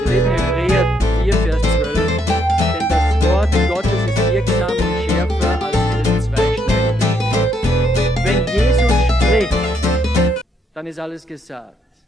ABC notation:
X:1
M:3/4
L:1/8
Q:"Swing" 1/4=190
K:Am
V:1 name="Steel-string acoustic guitar"
^G3 z3 | z3 B c B | (3A c e g f e g | f A c e f e |
d ^c =c B c _B | A3 G F G | A F z2 A B | c E G B c A |
B c d f e ^d | d f ^g e f ^d | (3d e d c B c B |]
V:2 name="Trumpet"
z E3 ^G2 | z6 | z6 | z6 |
z6 | z6 | z6 | z6 |
z6 | z6 | z6 |]
V:3 name="Steel-string acoustic guitar"
[E,B,D^G] z [E,B,DG] z [E,B,DG] z | [E,G,CEA] z [E,G,CEA] z [E,G,CEA] z | [E,G,CEA] z [E,G,CEA] z [E,G,CEA] z | [D,F,CDA] z [D,F,CDA] z [D,F,CDA] z |
[E,G,CEA] z [E,G,CEA] z [E,G,CEA] z | [D,F,CDA] z [D,F,CDA] z [D,F,CDA] z | [D,F,CDA] z [D,F,CDA] z [D,F,CDA] z | [E,G,CEA] z [E,G,CEA] z [E,G,CEA] z |
[E,B,D^G] z [E,B,DG] z [E,B,DG] z | [E,B,D^G] z [E,B,DG] z [E,B,DG] z | [D,F,CDA] z [D,F,CDA] z [D,F,CDA] z |]
V:4 name="Steel-string acoustic guitar"
[E,B,D^GB] z [E,B,DGB] z [E,B,DGB] z | [E,G,CEA] z [E,G,CEA] z [E,G,CEA] z | [E,G,CEA] z [E,G,CEA] z [E,G,CEA] z | [D,F,CDA] z [D,F,CDA] z [D,F,CDA] z |
[E,G,CEA] z [E,G,CEA] z [E,G,CEA] z | [D,F,CDA] z [D,F,CDA] z [D,F,CDA] z | [D,F,CDA] z [D,F,CDA] z [D,F,CDA] z | [E,G,CEA] z [E,G,CEA] z [E,G,CEA] z |
[E,B,D^GB] z [E,B,DGB] z [E,B,DGB] z | [E,B,D^GB] z [E,B,DGB] z [E,B,DGB] z | [D,F,CDA] z [D,F,CDA] z [D,F,CDA] z |]
V:5 name="Upright bass" clef=bass
E,,,2 C,,2 B,,,2 | A,,,6 | E,,6 | D,,6 |
A,,,6 | D,,6 | A,,,6 | A,,,6 |
E,,,6 | B,,,6 | D,,6 |]